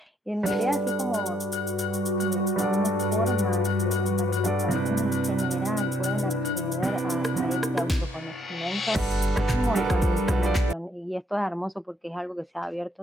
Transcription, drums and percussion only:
0.46 high agogo medium
0.46 shaker medium
0.61 shaker soft
0.73 shaker medium
0.87 high agogo medium
0.87 shaker soft
0.99 shaker medium
1.14 high agogo medium
1.14 shaker medium
1.26 shaker medium
1.40 shaker soft
1.52 high agogo medium
1.52 shaker medium
1.67 shaker soft
1.79 high agogo medium
1.79 shaker medium
1.94 shaker medium
2.06 shaker medium
2.20 high agogo medium
2.20 shaker medium
2.32 shaker medium
2.47 shaker medium
2.58 high agogo medium
2.58 shaker medium
2.73 shaker soft
2.85 shaker medium
2.99 high agogo medium
2.99 shaker medium
3.12 shaker medium
3.26 high agogo medium
3.26 shaker medium
3.39 shaker medium
3.53 shaker medium
3.65 high agogo medium
3.65 shaker medium
3.80 shaker soft
3.91 high agogo medium
3.91 shaker medium
4.06 shaker medium
4.18 shaker medium
4.32 high agogo medium
4.32 shaker soft
4.45 shaker medium
4.59 shaker medium
4.71 high agogo medium
4.71 shaker medium
4.86 shaker soft
4.97 shaker medium
5.12 high agogo medium
5.12 shaker medium
5.24 shaker medium
5.39 high agogo medium
5.39 shaker medium
5.51 shaker medium
5.65 shaker soft
5.77 high agogo medium
5.77 shaker medium
5.92 shaker soft
6.04 high agogo medium
6.04 shaker medium
6.18 shaker medium
6.31 shaker medium
6.45 high agogo medium
6.45 shaker medium
6.57 shaker medium
6.72 shaker medium
6.83 high agogo medium
6.83 shaker medium
6.98 shaker soft
7.10 shaker medium
7.24 cross-stick medium
7.24 high agogo medium
7.24 shaker soft
7.37 low woodblock medium
7.37 shaker medium
7.51 high agogo medium
7.51 shaker medium
7.63 cross-stick medium
7.63 shaker medium
7.78 cross-stick loud
7.78 shaker medium
7.90 kick loud
7.90 snare medium
8.96 kick loud
8.96 crash loud
8.96 shaker medium
9.10 shaker soft
9.22 shaker loud
9.37 cross-stick loud
9.37 shaker medium
9.49 kick medium
9.49 clap loud
9.49 mid tom medium
9.49 shaker medium
9.63 shaker medium
9.76 shaker medium
9.90 kick loud
9.90 cross-stick loud
9.90 shaker medium
10.02 kick loud
10.02 shaker medium
10.17 shaker medium
10.28 cross-stick medium
10.28 shaker medium
10.43 shaker medium
10.55 kick loud
10.55 clap medium
10.55 shaker medium

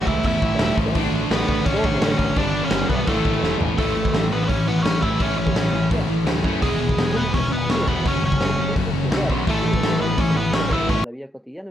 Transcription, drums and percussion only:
0.07 kick medium
0.23 kick loud
0.23 open hi-hat medium
0.42 kick loud
0.59 snare loud
0.59 open hi-hat medium
0.78 kick loud
0.95 kick loud
0.95 open hi-hat medium
1.31 snare loud
1.31 open hi-hat medium
1.49 kick medium
1.66 kick loud
1.66 open hi-hat medium
1.84 kick loud
2.02 snare loud
2.02 open hi-hat medium
2.19 kick medium
2.36 kick loud
2.36 open hi-hat medium
2.71 snare loud
2.71 open hi-hat medium
2.90 kick medium
3.07 kick loud
3.07 open hi-hat medium
3.25 kick loud
3.43 snare medium
3.60 floor tom loud
3.78 kick loud
3.78 open hi-hat medium
4.05 kick medium
4.14 snare loud
4.14 open hi-hat medium
4.50 kick medium
4.50 open hi-hat medium
4.86 snare loud
4.86 open hi-hat medium
5.03 kick medium
5.20 kick loud
5.20 open hi-hat medium
5.47 kick medium
5.56 snare loud
5.56 open hi-hat medium
5.91 kick loud
5.91 open hi-hat medium
6.27 snare loud
6.27 open hi-hat medium
6.44 kick medium
6.62 kick loud
6.62 open hi-hat medium
6.89 kick loud
6.98 snare loud
6.98 open hi-hat medium
7.34 kick loud
7.34 open hi-hat medium
7.70 snare loud
7.70 open hi-hat medium
7.88 kick medium
8.06 kick loud
8.06 open hi-hat medium
8.32 kick medium
8.41 snare medium
8.41 open hi-hat medium
8.76 kick medium
8.76 open hi-hat medium
9.12 snare loud
9.12 open hi-hat medium
9.30 kick medium
9.47 kick loud
9.47 open hi-hat medium
9.74 kick medium
9.83 snare loud
9.83 open hi-hat medium
10.18 kick loud
10.18 open hi-hat medium
10.53 snare loud
10.53 open hi-hat medium
10.71 kick medium
10.89 kick loud
10.89 open hi-hat medium

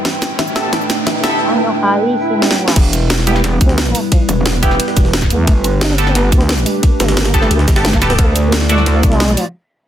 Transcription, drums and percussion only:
0.05 snare medium
0.05 closed hi-hat medium
0.22 snare medium
0.22 closed hi-hat medium
0.22 shaker medium
0.39 snare medium
0.39 closed hi-hat medium
0.47 shaker soft
0.56 snare medium
0.56 closed hi-hat medium
0.56 shaker medium
0.73 snare medium
0.73 closed hi-hat medium
0.81 shaker soft
0.90 snare medium
0.90 closed hi-hat medium
0.90 shaker medium
1.07 snare medium
1.07 closed hi-hat medium
1.24 snare medium
1.24 closed hi-hat medium
1.24 shaker medium
2.42 snare medium
2.51 snare medium
2.68 snare medium
2.76 kick loud
2.76 closed hi-hat loud
2.76 ride medium
2.76 crash loud
2.93 closed hi-hat medium
2.93 ride medium
2.93 shaker medium
3.10 snare loud
3.10 closed hi-hat loud
3.10 ride medium
3.10 shaker soft
3.19 snare soft
3.27 snare soft
3.27 closed hi-hat medium
3.27 ride medium
3.27 shaker medium
3.35 snare soft
3.44 snare soft
3.44 closed hi-hat loud
3.44 ride medium
3.61 kick loud
3.61 closed hi-hat medium
3.61 ride medium
3.61 shaker medium
3.69 snare soft
3.78 snare loud
3.78 closed hi-hat loud
3.78 ride medium
3.86 snare medium
3.86 shaker soft
3.95 closed hi-hat medium
3.95 open hi-hat medium
3.95 shaker medium
4.12 kick loud
4.12 closed hi-hat loud
4.12 ride medium
4.29 closed hi-hat medium
4.29 ride medium
4.29 shaker medium
4.46 snare loud
4.46 closed hi-hat medium
4.46 ride medium
4.46 shaker soft
4.63 kick medium
4.63 closed hi-hat medium
4.63 ride medium
4.63 shaker medium
4.71 snare soft
4.80 closed hi-hat loud
4.80 ride medium
4.88 snare medium
4.97 kick loud
4.97 snare soft
4.97 closed hi-hat medium
4.97 ride medium
4.97 shaker medium
5.05 snare soft
5.13 snare loud
5.13 closed hi-hat loud
5.13 ride medium
5.22 kick medium
5.22 snare medium
5.22 shaker soft
5.30 closed hi-hat medium
5.30 ride medium
5.30 shaker medium
5.47 kick loud
5.47 closed hi-hat medium
5.47 ride medium
5.64 closed hi-hat medium
5.64 ride medium
5.64 shaker medium
5.81 snare loud
5.81 closed hi-hat medium
5.81 ride medium
5.81 shaker soft
5.90 snare soft
5.98 snare soft
5.98 closed hi-hat medium
5.98 ride medium
5.98 shaker medium
6.07 snare soft
6.15 snare soft
6.15 closed hi-hat loud
6.15 ride medium
6.32 kick loud
6.32 closed hi-hat medium
6.32 ride medium
6.32 shaker medium
6.41 snare medium
6.49 snare loud
6.49 closed hi-hat medium
6.49 ride medium
6.58 snare medium
6.58 shaker soft
6.66 closed hi-hat medium
6.66 open hi-hat medium
6.66 shaker medium
6.83 kick loud
6.83 closed hi-hat medium
6.83 ride medium
7.00 snare loud
7.00 closed hi-hat medium
7.00 ride medium
7.00 shaker medium
7.08 snare loud
7.08 ride medium
7.17 snare loud
7.17 closed hi-hat medium
7.17 ride medium
7.17 shaker soft
7.25 snare loud
7.25 ride medium
7.34 kick medium
7.34 closed hi-hat medium
7.34 ride medium
7.34 shaker medium
7.42 snare soft
7.51 closed hi-hat medium
7.51 ride medium
7.59 snare soft
7.68 kick loud
7.68 snare loud
7.68 closed hi-hat medium
7.68 ride medium
7.68 shaker medium
7.76 snare loud
7.76 ride medium
7.85 snare loud
7.85 closed hi-hat medium
7.93 kick medium
7.93 snare medium
7.93 shaker soft
8.02 snare soft
8.02 snare medium
8.02 closed hi-hat medium
8.02 ride medium
8.02 shaker medium
8.10 snare loud
8.10 ride medium
8.19 kick loud
8.19 closed hi-hat medium
8.19 ride medium
8.35 closed hi-hat medium
8.35 ride medium
8.35 shaker medium
8.52 snare loud
8.52 closed hi-hat medium
8.52 ride medium
8.52 shaker soft
8.61 snare soft
8.69 snare soft
8.69 closed hi-hat medium
8.69 ride medium
8.69 shaker medium
8.78 snare soft
8.86 snare soft
8.86 closed hi-hat loud
8.86 ride medium
9.03 kick loud
9.03 closed hi-hat medium
9.03 ride medium
9.03 shaker medium
9.12 snare medium
9.20 snare loud
9.20 closed hi-hat medium
9.20 ride medium
9.29 snare medium
9.29 shaker soft
9.37 closed hi-hat medium
9.37 open hi-hat medium
9.37 shaker medium

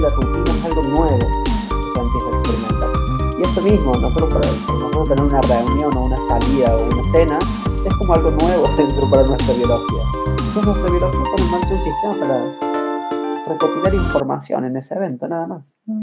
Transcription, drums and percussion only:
0.09 closed hi-hat soft
0.21 kick medium
0.21 closed hi-hat medium
0.34 closed hi-hat soft
0.46 snare loud
0.46 closed hi-hat medium
0.59 closed hi-hat soft
0.71 closed hi-hat medium
0.83 closed hi-hat soft
0.96 closed hi-hat medium
1.09 closed hi-hat medium
1.21 kick medium
1.21 closed hi-hat medium
1.33 closed hi-hat medium
1.45 snare loud
1.45 closed hi-hat medium
1.58 closed hi-hat medium
1.70 closed hi-hat medium
1.83 closed hi-hat soft
1.95 kick loud
1.95 closed hi-hat medium
2.08 closed hi-hat soft
2.20 closed hi-hat medium
2.32 closed hi-hat soft
2.44 snare loud
2.44 closed hi-hat medium
2.57 closed hi-hat soft
2.70 kick medium
2.70 closed hi-hat medium
2.82 closed hi-hat soft
2.94 kick medium
2.94 closed hi-hat medium
3.07 closed hi-hat medium
3.19 closed hi-hat medium
3.32 closed hi-hat medium
3.44 snare loud
3.44 closed hi-hat medium
3.57 closed hi-hat medium
3.69 kick medium
3.69 closed hi-hat medium
3.81 closed hi-hat medium
3.94 kick loud
3.94 closed hi-hat medium
4.06 closed hi-hat soft
4.18 kick medium
4.18 closed hi-hat medium
4.31 closed hi-hat soft
4.43 snare loud
4.43 closed hi-hat medium
4.55 closed hi-hat medium
4.68 closed hi-hat medium
4.80 closed hi-hat soft
4.93 kick medium
4.93 closed hi-hat medium
5.06 closed hi-hat medium
5.18 kick medium
5.18 closed hi-hat medium
5.30 closed hi-hat medium
5.42 snare loud
5.42 closed hi-hat medium
5.55 closed hi-hat medium
5.67 closed hi-hat medium
5.79 closed hi-hat medium
5.92 kick loud
5.92 closed hi-hat medium
6.04 closed hi-hat soft
6.17 closed hi-hat medium
6.29 closed hi-hat soft
6.41 snare loud
6.41 closed hi-hat medium
6.54 closed hi-hat medium
6.66 kick medium
6.66 closed hi-hat medium
6.79 closed hi-hat soft
6.91 kick medium
6.91 closed hi-hat medium
7.04 closed hi-hat medium
7.16 closed hi-hat medium
7.28 closed hi-hat medium
7.41 snare loud
7.41 closed hi-hat medium
7.53 closed hi-hat medium
7.65 kick medium
7.65 closed hi-hat medium
7.78 closed hi-hat medium
7.90 kick loud
7.90 closed hi-hat medium
8.03 closed hi-hat soft
8.15 kick medium
8.15 closed hi-hat medium
8.28 closed hi-hat soft
8.40 snare loud
8.40 closed hi-hat medium
8.52 closed hi-hat medium
8.65 closed hi-hat medium
8.77 closed hi-hat soft
8.90 closed hi-hat medium
9.02 closed hi-hat medium
9.14 kick medium
9.14 closed hi-hat medium
9.27 closed hi-hat medium
9.39 snare loud
9.39 closed hi-hat medium
9.52 closed hi-hat medium
9.64 closed hi-hat medium
9.76 closed hi-hat medium
9.89 kick loud
9.89 closed hi-hat medium
10.01 closed hi-hat soft
10.13 closed hi-hat medium
10.26 closed hi-hat soft
10.38 snare loud
10.38 closed hi-hat medium
10.51 closed hi-hat medium
10.63 kick medium
10.63 closed hi-hat medium
10.75 closed hi-hat soft
10.88 kick medium
10.88 closed hi-hat medium
11.00 closed hi-hat medium
11.13 closed hi-hat medium
11.25 closed hi-hat medium
11.37 snare loud
11.37 closed hi-hat medium
11.50 closed hi-hat medium
11.62 kick medium
11.62 closed hi-hat medium
11.74 closed hi-hat medium
13.85 kick loud
13.85 closed hi-hat medium
13.85 crash medium
13.98 closed hi-hat soft
14.10 closed hi-hat medium

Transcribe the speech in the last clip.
la rutina, es algo nuevo que se empieza a experimentar. Y esto mismo, nosotros para, nosotros tener una reunión o una salida o una cena, es como algo nuevo dentro para nuestra biología. Entonces nuestra biología pone en marcha un sistema para recopilar información en ese evento, nada más.